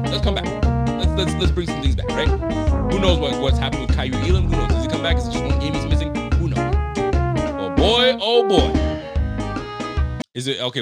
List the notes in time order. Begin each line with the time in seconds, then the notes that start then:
Already playing: C2 A#3
0.04 A#3 D4 G#4, closed hi-hat
0.10 G#3
0.23 D2 G3, kick
0.39 F3
0.44 A#1 A#3 D4 G#4, closed hi-hat
0.52 G#3
0.63 C2 A#3, kick, cross-stick
0.87 D2 A#3 D4 G#4, closed hi-hat
1.04 D#2 D#4, kick
1.27 A#3 D#4 G4, closed hi-hat
1.44 A#1, muted clean electric guitar stroke, kick, cross-stick
1.68 A#3 D#4 G4, closed hi-hat
1.85 G1, kick
2.03 B4
2.08 G#1 A#3 D#4 G4 A#4, closed hi-hat
2.26 A#1 G4, kick, cross-stick
2.41 E4
2.50 G1 A#3 D#4 G4, open hi-hat
2.55 D#4
2.67 G#1 C#4, kick, hi-hat pedal
2.83 B3
2.90 B3 D#4 G#4, closed hi-hat
2.96 C#4
3.07 B3, muted clean electric guitar stroke, kick, cross-stick
3.30 B3 D#4 G#4, closed hi-hat
3.49 B1 A#3, kick
3.72 A#1 B3 D#4 G#4, closed hi-hat
3.89 G#1, kick, cross-stick
4.12 G1 B3 D#4 G#4, closed hi-hat
4.22 cross-stick
4.29 E1, kick
4.52 B3 E4 G#4, closed hi-hat
4.70 G#1 E4, muted clean electric guitar stroke, kick, cross-stick
4.84 D#4
4.93 B3 C#4 E4 G#4, cross-stick, closed hi-hat
5.10 G1 B3, kick
5.22 A#3
5.33 B1 B3 E4 G#4, closed hi-hat
5.49 G#1 C#4, kick, cross-stick
5.73 G#1 B3 E4 G#4, closed hi-hat
5.89 A#1 D4, kick
6.15 A#3 D4 G#4, closed hi-hat
6.32 C2, muted clean electric guitar stroke, kick, cross-stick
6.56 A#3 D4 F4 G#4, closed hi-hat
6.73 D2 G#4, kick
6.95 A#1 A#3 D4 G4 G#4, closed hi-hat
7.13 C2 F4, kick, cross-stick
7.36 D2 A#3 D4 D#4 G#4, closed hi-hat
7.46 cross-stick
7.52 C#4
7.77 D#2 A#3 B3 D#4 G4, kick, snare, crash
7.93 A#3
8.35 G4
8.57 D#2 A#3 D#4 G4, kick, snare
8.74 D#2 A#3 D#4 G4, kick, snare, crash
9.02 A#3 C#4
9.16 G#1 B3 D#4, kick
9.38 B3 D#4 G#4, closed hi-hat
9.42 D#4 G4
9.56 A#1 D#4 G#4, cross-stick
9.80 B3 D#4 E4 G#4, cross-stick, closed hi-hat
9.97 B1 B3 D#4, kick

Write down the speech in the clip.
Let's come back. Let's let's let's bring some things back, right? Who knows what, what's happening with Kaiir Elam? Who knows? Does he come back? Is it just one game he's missing? Who knows? But boy, oh boy. Is it okay?